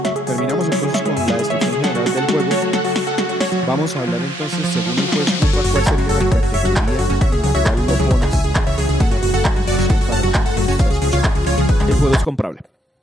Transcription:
Already playing: C#3, riser
0.05 G#3 E4 F#4 G#4 C#5 E5, snare, closed hi-hat
0.16 G#4, closed hi-hat
0.27 F#3 G#4, open hi-hat
0.38 F#4 C#5 E5, closed hi-hat
0.49 G#4, closed hi-hat
0.61 F#3 G#4, closed hi-hat
0.72 F#3 E4 C#5, snare, open hi-hat
0.83 F#3 G#4, closed hi-hat
0.94 C#5 E5, snare, closed hi-hat
1.05 G#3 G#4, closed hi-hat
1.16 F#2 E5 G#5, open hi-hat
1.28 G#4, snare, closed hi-hat
1.39 E3 G#4, closed hi-hat
1.50 E3 C#5 E5, closed hi-hat
1.61 F#3 G#4, snare, open hi-hat
1.73 G#4, closed hi-hat
1.84 F#3 A3 F#4 A4 F#5, snare, closed hi-hat
1.95 F#3 F#4, closed hi-hat
2.06 F#4, snare, open hi-hat
2.17 F#4 A4 F#5, closed hi-hat
2.29 G#3 F#4, snare, closed hi-hat
2.40 F#3 F#4, closed hi-hat
2.51 F#4 C#5, snare, open hi-hat
2.62 F#3 F#4, closed hi-hat
2.73 F#3 A4 F#5, snare, closed hi-hat
2.84 F#3 F#4, open hi-hat
2.96 F#4, snare, open hi-hat
3.07 F#4 A4 F#5, closed hi-hat
3.18 G#3 F#4, snare, closed hi-hat
3.29 F#3 F#4, closed hi-hat
3.40 F#4 C#5, snare, open hi-hat
3.52 F#3 F#4, closed hi-hat
3.63 F3
3.74 F3
3.96 F4
4.08 F3
4.19 F3
4.41 F4
4.52 F3, swell
4.64 F3
4.75 F3
4.86 F3
4.97 F3, snare
5.08 F3, snare
5.20 F3
5.27 F3, snare
5.42 C#3 F#3 A3 F#4 A4 C#5, kick, closed hi-hat, crash
5.53 F#1 F#3 F#4, closed hi-hat
5.64 F#1 F#4, open hi-hat
5.76 F#1 F#4 A4 C#5, closed hi-hat
5.87 G#3 F#4, kick, clap, closed hi-hat
5.98 F#1 F#3 F#4, closed hi-hat
6.09 F#1 F#4 A4, open hi-hat
6.20 F#1 F#3 F#4, closed hi-hat
6.31 F#3 A4 C#5, kick, closed hi-hat
6.43 F#1 F#3 F#4, open hi-hat
6.54 F#1 C#5 E5, open hi-hat
6.65 F#1 F#4, closed hi-hat
6.76 A3 F#4, kick, clap, closed hi-hat
6.87 F#1 A4 C#5, closed hi-hat
6.99 F#1 F#3 F#4, open hi-hat
7.10 F#1 C#4 F#4, closed hi-hat
7.21 E3 G#3 E4 F#4 C#5 E5, kick, closed hi-hat
7.32 C#2 G#4, closed hi-hat
7.43 C#2 F#3 G#4, open hi-hat
7.55 C#2 F#4 C#5 E5, closed hi-hat
7.66 G#4, kick, clap, closed hi-hat
7.77 C#2 F#3 G#4, closed hi-hat
7.88 C#2 F#3 E4 C#5, open hi-hat
7.99 C#2 F#3 G#4, closed hi-hat
8.11 C#5 E5, kick, closed hi-hat
8.22 C#2 G#3 G#4, clap, closed hi-hat
8.33 C#2 F#2 E5 G#5, kick, open hi-hat
8.44 C#2 G#4, closed hi-hat
8.55 E3 G#4, kick, clap, closed hi-hat
8.67 C#2 E3 C#5 E5, closed hi-hat
8.78 C#2 F#3 G#4, open hi-hat
8.89 C#2 G#4, closed hi-hat
9.00 F#3 A3 F#4 A4 F#5, kick, closed hi-hat
9.11 F#1 F#3 F#4, closed hi-hat
9.23 F#1 F#4, open hi-hat
9.34 F#1 F#4 A4 F#5, closed hi-hat
9.45 G#3 F#4, kick, clap, closed hi-hat
9.56 F#1 F#3 F#4, closed hi-hat
9.67 F#1 F#4 D5, open hi-hat
9.79 F#1 F#3 F#4, closed hi-hat
9.90 F#3 A4 F#5, kick, closed hi-hat
10.01 F#1 F#3 F#4, open hi-hat
10.12 F#1 F#5 A5, open hi-hat
10.23 F#1 F#4, closed hi-hat
10.34 A3 F#4, kick, clap, closed hi-hat
10.46 F#1 A4 F#5, closed hi-hat
10.57 F#1 F#3 F#4, open hi-hat
10.68 F#1 C#4 F#4, closed hi-hat
10.79 F3 G#3 F4 C#5 F5, kick, closed hi-hat
10.90 C#2 G#4, closed hi-hat
11.02 C#2 F3 G#4, open hi-hat
11.13 C#2 F4 C#5 F5, closed hi-hat
11.24 G#4, kick, clap, closed hi-hat
11.35 C#2 F3 G#4, closed hi-hat
11.46 C#2 F3 F4 C#5, open hi-hat
11.58 C#2 F3 G#4, closed hi-hat
11.69 G#4 B4, kick, closed hi-hat
11.80 C#2 G#3 G#4, clap, closed hi-hat
11.91 C#2 F2 F4 G#4, kick, open hi-hat
12.02 B1 G#4, closed hi-hat
12.14 F3 G#4, kick, clap, closed hi-hat

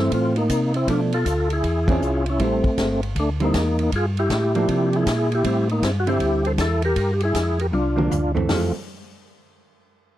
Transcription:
Already playing: G2 E3 A3 C4
0.00 C4 E4
0.11 A2 C4 F4, kick, ride
0.36 A#3 D#4, ride
0.49 C3, kick, hi-hat pedal, ride
0.74 C4 E4, ride
0.87 B2 F3 A3 D4 F4, kick, ride
1.12 F4 A4, ride
1.25 D2, kick, hi-hat pedal, ride
1.50 E4 G#4, ride
1.63 E2, kick, ride
1.88 E3 C4 C#4 D4 G#4, kick, ride
1.92 F4
2.01 C2, hi-hat pedal
2.26 C#4, ride
2.31 E4
2.39 A1 G3 C4 E4, kick, ride
2.44 A3 C4
2.64 A1, kick, ride
2.78 G1, kick, snare, hi-hat pedal, ride
3.03 ride
3.15 D2, kick, ride
3.19 A3 D4
3.40 D3 G3 C4 E4, ride
3.44 A#3 D#4
3.54 E2, kick, snare, hi-hat pedal, ride
3.79 ride
3.92 G2 F4 G#4, kick, ride
4.17 E4 G4, ride
4.30 A2, kick, snare, hi-hat pedal, ride
4.55 F3 A#3 D4, ride
4.68 C3, kick, ride
4.93 E4 G#4, ride
5.06 A#2, kick, snare, hi-hat pedal, ride
5.32 E4 G4, ride
5.44 A2 G3 C4 E4, kick, ride
5.69 A#3 D#4, ride
5.82 G2 C4 E4, kick, snare, hi-hat pedal, ride
6.00 F#4
6.07 D3 G3 C4 E4 G4, ride
6.20 D2, kick, ride
6.45 A4 C5, ride
6.58 E2 E4 A4, kick, snare, hi-hat pedal, ride
6.82 G4 A#4, ride
6.96 G2, kick, ride
7.13 G4
7.20 G#4, ride
7.25 E4
7.34 F2, kick, snare, hi-hat pedal, ride
7.59 G4 A#4, ride
7.72 C2 D4 F4, high tom
7.96 F3 A#3 D4, mid tom
8.11 D2, floor tom, hi-hat pedal
8.35 E3 A3 C4, floor tom
8.49 F2 E3 A3 C4 F4, snare, open hi-hat

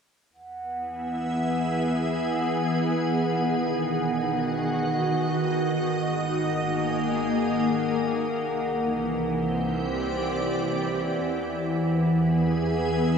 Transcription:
0.32 E2 E3 F#5
0.43 B3
0.79 E5
0.93 G#4
3.06 B1 D#3
4.20 F#4
4.28 D#5
5.79 G#1
6.00 A#3
6.32 G#4
8.52 C2 E3
9.03 C4
9.38 G4
9.60 D5
11.24 E2
11.86 B3
12.06 G#4
12.47 E5

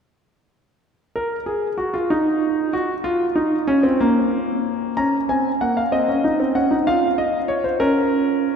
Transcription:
1.16 A#4
1.46 G#4
1.78 F#4
1.94 F4
2.10 D#4
2.73 F#4
3.04 F4
3.36 D#4
3.67 C#4
3.83 C4
4.01 A#3
4.97 C#4 A#5
5.29 C4 G#5
5.61 A#3 F#5
5.77 F5
5.92 C4 D#5
6.08 C#4
6.24 D#4
6.40 C4
6.55 C#4 F#5
6.71 D#4
6.87 F4 F5
7.18 D#5
7.48 C#5
7.64 C5
7.80 C#4 A#4

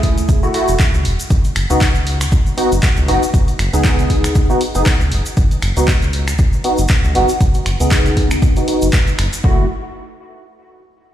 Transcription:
Already playing: C#2 A3 E4 G#4
0.03 kick, open hi-hat
0.18 closed hi-hat, shaker
0.29 kick, closed hi-hat, shaker
0.43 A3 E4 F#4, shaker
0.54 A3 E4 F#4, open hi-hat
0.68 E1, closed hi-hat, shaker
0.79 kick, clap, closed hi-hat, shaker
0.94 C#2, shaker
1.05 E1, open hi-hat
1.19 closed hi-hat, shaker
1.30 F#1, kick, closed hi-hat, shaker
1.44 closed hi-hat, shaker
1.56 F#1, finger snap, open hi-hat
1.70 C#2 B3 D#4 F#4, closed hi-hat, shaker
1.81 kick, clap, closed hi-hat, shaker
1.95 closed hi-hat, shaker
2.07 open hi-hat
2.21 finger snap, closed hi-hat, shaker
2.32 kick, closed hi-hat, shaker
2.46 shaker
2.57 B3 D#4 F#4, open hi-hat
2.72 F#1, closed hi-hat, shaker
2.83 kick, clap, closed hi-hat, shaker
2.97 C#2, shaker
3.08 F#1 B3 D#4 F#4, open hi-hat
3.23 closed hi-hat, shaker
3.34 F#1, kick, closed hi-hat, shaker
3.48 closed hi-hat, shaker
3.59 F#1, finger snap, open hi-hat
3.73 C#2 B3 D#4 G#4, closed hi-hat, shaker
3.84 kick, clap, closed hi-hat, shaker
3.99 closed hi-hat, shaker
4.10 kick, open hi-hat
4.24 finger snap, closed hi-hat, shaker
4.35 kick, closed hi-hat, shaker
4.50 B3 D#4 F#4, shaker
4.61 open hi-hat
4.75 F#1 B3 D#4 G#4, closed hi-hat, shaker
4.86 kick, clap, closed hi-hat, shaker
5.01 C#2, shaker
5.12 F#1, open hi-hat
5.26 closed hi-hat, shaker
5.37 F#1, kick, closed hi-hat, shaker
5.51 closed hi-hat, shaker
5.62 F#1, finger snap, open hi-hat
5.77 C#2 B3 D#4 F#4, closed hi-hat, shaker
5.88 kick, clap, closed hi-hat, shaker
6.02 closed hi-hat, shaker
6.13 open hi-hat
6.28 finger snap, closed hi-hat, shaker
6.38 kick, closed hi-hat, shaker
6.53 shaker
6.64 B3 D#4 F#4, open hi-hat
6.78 F#1, closed hi-hat, shaker
6.88 kick, clap, closed hi-hat, shaker
7.04 C#2, shaker
7.15 F#1 B3 D#4 F#4, open hi-hat
7.29 closed hi-hat, shaker
7.41 F#1, kick, closed hi-hat, shaker
7.54 closed hi-hat, shaker
7.66 F#1, finger snap, open hi-hat
7.80 C#2 B3 D#4 G#4, closed hi-hat, shaker
7.91 kick, clap, closed hi-hat, shaker
8.06 closed hi-hat, shaker
8.17 kick, open hi-hat
8.31 finger snap, closed hi-hat, shaker
8.42 kick, closed hi-hat, shaker
8.56 B3 D#4 F#4, closed hi-hat, shaker
8.68 B3 D#4 F#4, open hi-hat
8.82 F#1, closed hi-hat, shaker
8.93 kick, clap, closed hi-hat, shaker
9.07 closed hi-hat, shaker
9.19 F#1, finger snap, open hi-hat
9.33 closed hi-hat, shaker
9.44 F#1 A3 E4 F#4, kick

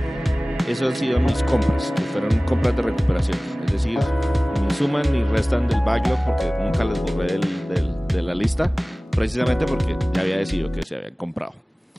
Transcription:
Already playing: C#3 E3 G#3 B3 C#4 F#4 B4
0.13 E1
0.26 E1, kick, closed hi-hat
0.60 snare, closed hi-hat
0.95 closed hi-hat
1.15 D2
1.25 C#2 C#3 C#4, kick, closed hi-hat
1.30 B3 D#4 E4
1.35 B4
1.49 closed hi-hat
1.62 closed hi-hat
1.83 closed hi-hat
1.97 snare, closed hi-hat
2.30 E2, kick, closed hi-hat
2.64 kick, closed hi-hat
2.86 B1
2.98 B1, kick, closed hi-hat
3.19 kick
3.32 snare, closed hi-hat
3.68 C#2, kick, closed hi-hat
3.96 C#3 C#4
4.01 C#2 C#4 D#4 E4, kick, closed hi-hat
4.06 B4
4.23 closed hi-hat
4.35 kick, closed hi-hat
4.56 kick, closed hi-hat
4.70 snare, closed hi-hat
5.04 C#2, closed hi-hat
5.37 C#2, kick, closed hi-hat
5.71 B1 G#5, kick, closed hi-hat
6.05 C#2 F#5, snare, closed hi-hat
6.27 B4 E5
6.39 F1 C#5, closed hi-hat
6.60 E5
6.68 E3 B3
6.73 E1 C#4 F#4, kick, closed hi-hat
6.78 G#4
6.95 closed hi-hat
7.07 closed hi-hat
7.29 closed hi-hat
7.42 snare, closed hi-hat
7.76 F#1, kick, closed hi-hat
8.10 kick, closed hi-hat
8.31 E1
8.44 E1, kick, closed hi-hat
8.64 kick
8.78 snare, closed hi-hat
9.13 F#1, kick, closed hi-hat
9.41 E3 B3
9.46 E1 C#4 F#4, kick, closed hi-hat
9.51 B4
9.68 closed hi-hat
9.80 kick, closed hi-hat
10.01 kick, closed hi-hat
10.15 snare, closed hi-hat
10.49 E1, closed hi-hat

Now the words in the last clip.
Eso han sido mis compras, que fueron compras de recuperación. Es decir, ni suman ni restan del backlog porque nunca les borré del- del- de la lista, precisamente porque ya había decidido que se habían comprado.